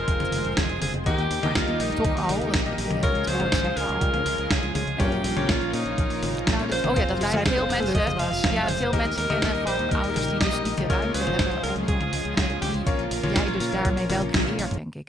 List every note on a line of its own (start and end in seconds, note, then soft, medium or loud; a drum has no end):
0.00 1.04 F3 medium
0.00 1.04 G#3 medium
0.00 1.03 C4 medium
0.00 1.04 C4 medium
0.00 1.03 F4 medium
0.00 1.03 G#4 medium
0.00 1.04 G#4 medium
0.00 0.59 A#4 loud
0.00 1.04 C5 medium
0.00 1.03 F5 medium
0.08 0.17 F1 loud
0.08 kick loud
0.08 closed hi-hat loud
0.20 0.30 F1 medium
0.20 closed hi-hat soft
0.20 high tom medium
0.32 0.42 F1 medium
0.32 open hi-hat loud
0.45 0.54 F1 medium
0.45 closed hi-hat soft
0.57 0.67 F1 loud
0.57 0.81 G#4 loud
0.57 kick loud
0.57 snare loud
0.57 closed hi-hat loud
0.69 0.79 F1 medium
0.69 closed hi-hat soft
0.81 0.91 F1 loud
0.81 0.93 G#4 loud
0.81 open hi-hat loud
0.81 high tom medium
0.94 1.03 F1 medium
0.94 closed hi-hat soft
1.06 1.16 D#2 loud
1.06 3.01 D#3 medium
1.06 3.01 G3 medium
1.06 1.21 A#3 loud
1.06 3.01 A#3 medium
1.06 1.21 D#4 medium
1.06 1.21 G4 medium
1.06 1.52 G4 loud
1.06 3.01 G4 medium
1.06 3.01 A#4 medium
1.06 1.21 D#5 loud
1.06 kick loud
1.06 closed hi-hat loud
1.18 1.28 D#2 medium
1.18 closed hi-hat soft
1.31 1.40 D#2 medium
1.31 open hi-hat loud
1.43 1.52 D#2 medium
1.43 2.64 A#3 loud
1.43 2.64 D#4 medium
1.43 2.64 G4 medium
1.43 2.64 D#5 loud
1.43 closed hi-hat soft
1.43 high tom medium
1.55 1.65 D#2 loud
1.55 1.82 F4 medium
1.55 kick loud
1.55 snare loud
1.55 closed hi-hat loud
1.67 1.77 D#2 medium
1.67 closed hi-hat soft
1.80 1.89 A#1 medium
1.80 2.54 D#4 medium
1.80 open hi-hat loud
1.92 2.02 D#2 medium
1.92 closed hi-hat soft
2.04 2.14 D#2 loud
2.04 kick loud
2.04 closed hi-hat loud
2.17 2.26 D#2 medium
2.17 open hi-hat medium
2.29 2.39 A#1 medium
2.29 open hi-hat loud
2.29 high tom medium
2.41 2.51 D#2 medium
2.41 closed hi-hat soft
2.54 2.63 A#1 loud
2.54 kick loud
2.54 snare loud
2.54 closed hi-hat loud
2.66 2.75 A#1 medium
2.66 3.00 A#3 medium
2.66 3.00 D#4 medium
2.66 3.00 G4 medium
2.66 3.00 D#5 medium
2.66 closed hi-hat soft
2.78 2.88 A#1 loud
2.78 open hi-hat loud
2.91 3.00 A#1 medium
2.91 closed hi-hat soft
2.91 high tom medium
3.03 3.12 C#2 loud
3.03 6.93 C#3 medium
3.03 8.89 F3 medium
3.03 3.37 G#3 loud
3.03 4.98 G#3 medium
3.03 3.37 C#4 medium
3.03 3.37 F4 medium
3.03 6.93 F4 medium
3.03 4.98 G#4 medium
3.03 3.29 A#4 loud
3.03 3.37 C#5 loud
3.03 kick loud
3.03 closed hi-hat loud
3.15 3.25 C#2 medium
3.15 closed hi-hat soft
3.27 3.37 C#2 loud
3.27 3.78 C5 loud
3.27 open hi-hat loud
3.40 3.49 G#1 medium
3.40 4.97 G#3 medium
3.40 4.97 C#4 medium
3.40 4.97 F4 medium
3.40 4.97 F5 medium
3.40 closed hi-hat soft
3.40 high tom medium
3.52 3.62 G#1 loud
3.52 kick loud
3.52 snare loud
3.52 closed hi-hat medium
3.64 3.74 C#2 medium
3.64 closed hi-hat soft
3.77 3.86 C#2 medium
3.77 4.52 A#4 loud
3.77 open hi-hat loud
3.89 3.98 C#2 medium
3.89 closed hi-hat soft
4.01 4.11 C#2 loud
4.01 kick loud
4.01 closed hi-hat loud
4.14 4.23 C#2 medium
4.14 closed hi-hat soft
4.14 high tom medium
4.26 4.35 C#2 medium
4.26 open hi-hat loud
4.38 4.48 C#2 medium
4.38 closed hi-hat soft
4.51 4.60 C#2 loud
4.51 4.75 G#4 loud
4.51 kick loud
4.51 snare loud
4.51 closed hi-hat loud
4.63 4.72 C#2 medium
4.63 closed hi-hat soft
4.75 4.85 C#2 loud
4.75 5.01 G#4 loud
4.75 open hi-hat loud
4.75 high tom medium
4.87 4.97 C#2 medium
4.87 closed hi-hat soft
5.00 5.09 A#1 loud
5.00 6.94 A#3 medium
5.00 5.15 A#3 loud
5.00 5.15 C#4 medium
5.00 5.15 F4 medium
5.00 5.51 G4 loud
5.00 6.94 A#4 medium
5.00 5.15 C#5 loud
5.00 kick loud
5.00 closed hi-hat loud
5.12 5.21 A#1 medium
5.12 closed hi-hat soft
5.24 5.34 A#1 loud
5.24 open hi-hat loud
5.37 5.46 A#1 medium
5.37 6.57 A#3 loud
5.37 6.57 C#4 medium
5.37 6.57 F4 medium
5.37 6.57 C#5 loud
5.37 closed hi-hat soft
5.37 high tom medium
5.49 5.58 A#1 loud
5.49 5.75 F4 loud
5.49 kick loud
5.49 snare loud
5.49 closed hi-hat medium
5.61 5.71 A#1 medium
5.61 closed hi-hat soft
5.73 5.83 A#2 loud
5.73 6.47 D#4 medium
5.73 open hi-hat loud
5.86 5.95 A#1 medium
5.86 closed hi-hat soft
5.98 6.08 A#1 loud
5.98 kick loud
5.98 closed hi-hat loud
6.10 6.20 A#1 medium
6.10 open hi-hat medium
6.22 6.32 G#1 medium
6.22 open hi-hat loud
6.22 high tom medium
6.35 6.44 A#1 medium
6.35 closed hi-hat soft
6.47 6.57 A#1 loud
6.47 kick loud
6.47 snare loud
6.47 closed hi-hat loud
6.59 6.69 A#2 medium
6.59 6.93 A#3 medium
6.59 6.93 C#4 medium
6.59 6.93 F4 medium
6.59 6.93 C#5 medium
6.59 closed hi-hat soft
6.72 6.81 A#1 loud
6.72 7.18 C5 loud
6.72 open hi-hat loud
6.84 6.93 A#1 medium
6.84 closed hi-hat soft
6.84 high tom medium
6.96 7.06 F1 loud
6.96 8.91 C3 medium
6.96 8.91 G#3 medium
6.96 7.30 C4 loud
6.96 7.30 F4 medium
6.96 8.91 F4 medium
6.96 7.30 G#4 medium
6.96 8.91 G#4 medium
6.96 7.30 F5 loud
6.96 kick loud
6.96 closed hi-hat medium
7.08 7.18 F1 medium
7.08 closed hi-hat soft
7.21 7.30 F1 medium
7.21 open hi-hat loud
7.33 7.43 F2 medium
7.33 8.90 C4 medium
7.33 8.90 F4 medium
7.33 8.90 G#4 medium
7.33 8.90 F5 medium
7.33 high tom medium
7.46 7.55 C2 loud
7.46 7.91 C5 loud
7.46 kick loud
7.46 snare loud
7.46 closed hi-hat medium
7.58 7.67 F1 medium
7.58 closed hi-hat soft
7.70 7.80 F1 medium
7.70 open hi-hat loud
7.82 7.92 F1 medium
7.82 closed hi-hat soft
7.95 8.04 F1 loud
7.95 8.21 D#5 loud
7.95 kick loud
7.95 closed hi-hat medium
8.07 8.16 F1 medium
8.07 closed hi-hat soft
8.07 high tom medium
8.19 8.29 F1 medium
8.19 8.70 F5 loud
8.19 open hi-hat loud
8.31 8.41 F1 medium
8.31 closed hi-hat soft
8.44 8.53 F1 loud
8.44 kick loud
8.44 snare loud
8.44 closed hi-hat medium
8.56 8.66 F1 medium
8.56 closed hi-hat soft
8.68 8.78 F1 loud
8.68 8.94 C5 loud
8.68 open hi-hat loud
8.68 high tom medium
8.81 8.90 F1 medium
8.81 closed hi-hat soft
8.93 9.03 D#2 loud
8.93 10.88 A#2 medium
8.93 10.88 D#3 medium
8.93 10.88 G3 medium
8.93 9.08 A#3 loud
8.93 9.08 D#4 medium
8.93 10.88 D#4 medium
8.93 9.08 G4 medium
8.93 10.88 G4 medium
8.93 9.17 A#4 loud
8.93 9.08 D#5 loud
8.93 kick loud
8.93 closed hi-hat medium
9.05 9.15 D#2 medium
9.05 closed hi-hat soft
9.17 9.27 D#2 medium
9.17 9.63 A#4 loud
9.17 open hi-hat loud
9.30 9.39 D#2 medium
9.30 10.50 A#3 loud
9.30 10.50 D#4 medium
9.30 10.50 G4 medium
9.30 10.50 D#5 loud
9.30 closed hi-hat soft
9.30 high tom medium
9.42 9.52 D#2 loud
9.42 kick loud
9.42 snare loud
9.42 closed hi-hat medium
9.54 9.64 D#2 medium
9.54 closed hi-hat soft
9.66 9.76 A#1 loud
9.66 9.93 C5 loud
9.66 open hi-hat loud
9.79 9.89 D#2 medium
9.79 closed hi-hat soft
9.91 10.01 D#2 loud
9.91 10.40 A#4 loud
9.91 kick loud
9.91 closed hi-hat medium
10.04 10.13 D#2 medium
10.04 open hi-hat medium
10.16 10.25 A#1 medium
10.16 open hi-hat loud
10.16 high tom medium
10.28 10.38 D#2 medium
10.28 closed hi-hat soft
10.40 10.50 A#1 loud
10.40 10.75 D#5 loud
10.40 kick loud
10.40 snare loud
10.40 closed hi-hat medium
10.53 10.62 A#1 medium
10.53 10.87 A#3 medium
10.53 10.87 D#4 medium
10.53 10.87 G4 medium
10.53 10.87 D#5 medium
10.53 closed hi-hat soft
10.65 10.75 A#1 medium
10.65 open hi-hat loud
10.78 10.87 A#1 medium
10.78 closed hi-hat soft
10.78 high tom medium
10.90 10.99 C#2 loud
10.90 14.78 C#3 medium
10.90 14.78 F3 medium
10.90 11.24 G#3 loud
10.90 12.85 G#3 medium
10.90 11.24 C#4 medium
10.90 11.24 F4 medium
10.90 14.78 F4 medium
10.90 12.85 G#4 medium
10.90 11.13 A#4 loud
10.90 11.24 C#5 loud
10.90 kick loud
10.90 closed hi-hat loud
11.02 11.12 C#2 medium
11.02 closed hi-hat soft
11.14 11.24 C#2 medium
11.14 11.60 C5 loud
11.14 open hi-hat loud
11.27 11.36 G#1 medium
11.27 12.84 G#3 medium
11.27 12.84 C#4 medium
11.27 12.84 F4 medium
11.27 12.84 F5 medium
11.27 high tom medium
11.39 11.48 G#1 loud
11.39 kick loud
11.39 snare loud
11.39 closed hi-hat medium
11.51 11.61 C#2 medium
11.51 closed hi-hat soft
11.63 11.73 C#2 loud
11.63 11.75 A#4 medium
11.63 open hi-hat loud
11.76 11.85 C#2 medium
11.76 closed hi-hat soft
11.88 11.98 C#2 loud
11.88 12.34 G#4 loud
11.88 kick loud
11.88 closed hi-hat loud
12.00 12.10 C#2 medium
12.00 closed hi-hat soft
12.00 high tom medium
12.13 12.22 C#2 medium
12.13 open hi-hat loud
12.25 12.35 C#2 medium
12.25 closed hi-hat soft
12.37 12.47 C#2 loud
12.37 12.60 G#4 medium
12.37 kick loud
12.37 snare loud
12.37 closed hi-hat medium
12.50 12.59 C#2 medium
12.50 closed hi-hat soft
12.62 12.71 C#2 loud
12.62 12.73 G4 medium
12.62 open hi-hat loud
12.62 high tom medium
12.74 12.84 C#2 medium
12.74 closed hi-hat soft
12.86 12.96 A#1 loud
12.86 13.02 A#3 loud
12.86 14.78 A#3 medium
12.86 13.02 C#4 medium
12.86 14.30 F4 medium
12.86 13.02 F4 medium
12.86 14.78 A#4 medium
12.86 13.02 C#5 loud
12.86 kick loud
12.86 closed hi-hat loud
12.99 13.08 A#1 medium
12.99 closed hi-hat soft
13.11 13.21 A#1 medium
13.11 open hi-hat loud
13.23 13.33 A#1 medium
13.23 14.07 A#3 loud
13.23 14.07 C#4 medium
13.23 14.07 F4 medium
13.23 14.07 C#5 loud
13.23 closed hi-hat soft
13.23 high tom medium
13.36 13.45 A#1 loud
13.36 kick loud
13.36 snare loud
13.36 closed hi-hat medium
13.48 13.58 A#1 medium
13.48 closed hi-hat soft
13.60 13.70 A#2 loud
13.60 open hi-hat loud
13.73 13.82 A#1 medium
13.73 closed hi-hat soft
13.85 13.94 A#1 loud
13.85 kick loud
13.85 closed hi-hat loud
13.97 14.07 A#1 medium
13.97 open hi-hat medium
14.10 14.19 G#1 medium
14.10 14.78 A#3 medium
14.10 14.78 C#4 medium
14.10 14.78 F4 medium
14.10 14.78 C#5 medium
14.10 open hi-hat loud
14.10 high tom medium
14.22 14.31 A#1 medium
14.22 closed hi-hat soft
14.34 14.44 A#1 loud
14.34 kick loud
14.34 snare loud
14.34 closed hi-hat loud
14.34 high tom medium
14.46 14.56 A#2 medium
14.46 closed hi-hat soft
14.46 high tom medium
14.59 14.68 A#1 loud
14.59 open hi-hat loud
14.71 14.78 A#1 medium
14.71 closed hi-hat soft
14.71 mid tom medium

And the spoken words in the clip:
Terwijl die verder geen plek inneemt. Maar ja. toch al, het, de, het woord zeggen al. Ehm, nou, dat, oh ja, dat Je wij zei dat je veel mensen, was. ja, dat- veel mensen kennen van ouders die dus niet de ruimte hebben om Ja. eh, die jij dus daarmee wel creëert, denk ik.